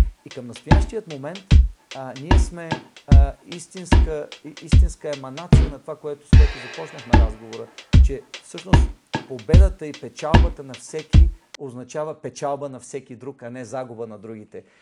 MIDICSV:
0, 0, Header, 1, 2, 480
1, 0, Start_track
1, 0, Tempo, 802139
1, 1865, Time_signature, 4, 2, 24, 8
1, 6913, End_track
2, 0, Start_track
2, 0, Title_t, "Drums"
2, 185, Note_on_c, 9, 42, 60
2, 245, Note_off_c, 9, 42, 0
2, 333, Note_on_c, 9, 42, 45
2, 393, Note_off_c, 9, 42, 0
2, 424, Note_on_c, 9, 42, 87
2, 425, Note_on_c, 9, 36, 99
2, 429, Note_on_c, 9, 37, 111
2, 484, Note_off_c, 9, 42, 0
2, 485, Note_off_c, 9, 36, 0
2, 489, Note_off_c, 9, 37, 0
2, 661, Note_on_c, 9, 42, 62
2, 721, Note_off_c, 9, 42, 0
2, 809, Note_on_c, 9, 42, 59
2, 869, Note_off_c, 9, 42, 0
2, 902, Note_on_c, 9, 42, 95
2, 908, Note_on_c, 9, 36, 80
2, 961, Note_off_c, 9, 42, 0
2, 968, Note_off_c, 9, 36, 0
2, 1144, Note_on_c, 9, 42, 75
2, 1204, Note_off_c, 9, 42, 0
2, 1292, Note_on_c, 9, 42, 48
2, 1352, Note_off_c, 9, 42, 0
2, 1382, Note_on_c, 9, 36, 93
2, 1383, Note_on_c, 9, 37, 100
2, 1383, Note_on_c, 9, 42, 73
2, 1441, Note_off_c, 9, 36, 0
2, 1443, Note_off_c, 9, 37, 0
2, 1443, Note_off_c, 9, 42, 0
2, 1620, Note_on_c, 9, 42, 72
2, 1626, Note_on_c, 9, 37, 58
2, 1680, Note_off_c, 9, 42, 0
2, 1686, Note_off_c, 9, 37, 0
2, 1774, Note_on_c, 9, 42, 38
2, 1834, Note_off_c, 9, 42, 0
2, 1865, Note_on_c, 9, 36, 116
2, 1866, Note_on_c, 9, 42, 77
2, 1925, Note_off_c, 9, 36, 0
2, 1926, Note_off_c, 9, 42, 0
2, 2106, Note_on_c, 9, 42, 64
2, 2166, Note_off_c, 9, 42, 0
2, 2255, Note_on_c, 9, 42, 49
2, 2315, Note_off_c, 9, 42, 0
2, 2344, Note_on_c, 9, 42, 91
2, 2347, Note_on_c, 9, 36, 102
2, 2349, Note_on_c, 9, 37, 100
2, 2404, Note_off_c, 9, 42, 0
2, 2407, Note_off_c, 9, 36, 0
2, 2409, Note_off_c, 9, 37, 0
2, 2585, Note_on_c, 9, 42, 65
2, 2645, Note_off_c, 9, 42, 0
2, 2735, Note_on_c, 9, 42, 60
2, 2794, Note_off_c, 9, 42, 0
2, 2823, Note_on_c, 9, 42, 93
2, 2830, Note_on_c, 9, 36, 85
2, 2883, Note_off_c, 9, 42, 0
2, 2890, Note_off_c, 9, 36, 0
2, 3069, Note_on_c, 9, 42, 77
2, 3129, Note_off_c, 9, 42, 0
2, 3216, Note_on_c, 9, 42, 58
2, 3276, Note_off_c, 9, 42, 0
2, 3307, Note_on_c, 9, 36, 91
2, 3307, Note_on_c, 9, 38, 69
2, 3366, Note_off_c, 9, 36, 0
2, 3367, Note_off_c, 9, 38, 0
2, 3787, Note_on_c, 9, 36, 127
2, 3788, Note_on_c, 9, 42, 89
2, 3788, Note_on_c, 9, 49, 113
2, 3847, Note_off_c, 9, 36, 0
2, 3848, Note_off_c, 9, 42, 0
2, 3848, Note_off_c, 9, 49, 0
2, 4031, Note_on_c, 9, 42, 65
2, 4091, Note_off_c, 9, 42, 0
2, 4180, Note_on_c, 9, 42, 48
2, 4240, Note_off_c, 9, 42, 0
2, 4266, Note_on_c, 9, 42, 90
2, 4269, Note_on_c, 9, 36, 109
2, 4272, Note_on_c, 9, 37, 109
2, 4326, Note_off_c, 9, 42, 0
2, 4329, Note_off_c, 9, 36, 0
2, 4332, Note_off_c, 9, 37, 0
2, 4505, Note_on_c, 9, 42, 67
2, 4565, Note_off_c, 9, 42, 0
2, 4656, Note_on_c, 9, 42, 59
2, 4716, Note_off_c, 9, 42, 0
2, 4745, Note_on_c, 9, 42, 92
2, 4752, Note_on_c, 9, 36, 97
2, 4805, Note_off_c, 9, 42, 0
2, 4811, Note_off_c, 9, 36, 0
2, 4990, Note_on_c, 9, 42, 80
2, 5049, Note_off_c, 9, 42, 0
2, 5133, Note_on_c, 9, 42, 55
2, 5193, Note_off_c, 9, 42, 0
2, 5224, Note_on_c, 9, 36, 93
2, 5228, Note_on_c, 9, 37, 98
2, 5228, Note_on_c, 9, 42, 78
2, 5284, Note_off_c, 9, 36, 0
2, 5288, Note_off_c, 9, 37, 0
2, 5288, Note_off_c, 9, 42, 0
2, 5467, Note_on_c, 9, 42, 84
2, 5473, Note_on_c, 9, 37, 60
2, 5526, Note_off_c, 9, 42, 0
2, 5533, Note_off_c, 9, 37, 0
2, 5619, Note_on_c, 9, 42, 42
2, 5679, Note_off_c, 9, 42, 0
2, 5707, Note_on_c, 9, 36, 127
2, 5708, Note_on_c, 9, 42, 88
2, 5766, Note_off_c, 9, 36, 0
2, 5768, Note_off_c, 9, 42, 0
2, 5948, Note_on_c, 9, 42, 69
2, 6008, Note_off_c, 9, 42, 0
2, 6096, Note_on_c, 9, 42, 56
2, 6156, Note_off_c, 9, 42, 0
2, 6187, Note_on_c, 9, 36, 104
2, 6187, Note_on_c, 9, 42, 88
2, 6193, Note_on_c, 9, 37, 111
2, 6247, Note_off_c, 9, 36, 0
2, 6247, Note_off_c, 9, 42, 0
2, 6253, Note_off_c, 9, 37, 0
2, 6426, Note_on_c, 9, 42, 67
2, 6486, Note_off_c, 9, 42, 0
2, 6575, Note_on_c, 9, 42, 60
2, 6635, Note_off_c, 9, 42, 0
2, 6661, Note_on_c, 9, 42, 99
2, 6668, Note_on_c, 9, 36, 84
2, 6721, Note_off_c, 9, 42, 0
2, 6728, Note_off_c, 9, 36, 0
2, 6913, End_track
0, 0, End_of_file